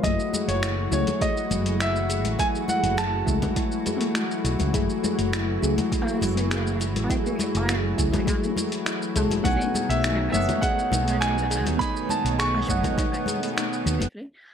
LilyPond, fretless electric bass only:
\new Staff \with { instrumentName = "Fretless electric bass" } { \clef bass \time 4/4 \key fis \dorian \tempo 4 = 102 fis,,16 r8 fis,,8. cis,16 r8. fis,,4~ fis,,16 a,,16 | r8. fis,,8. cis,16 r4. r16 b,,16 cis,16 | fis,,16 r8 fis,,8. cis,16 r8. fis,,4~ fis,,16 a,,16 | r8. fis,,8. cis,16 r4. r16 cis,16 e,,16 |
b,,16 r8 b,,8. fis,,16 r8. b,,4~ b,,16 dis,16 | r8. b,,8. fis,,16 r4. r16 dis,16 fis,,16 | }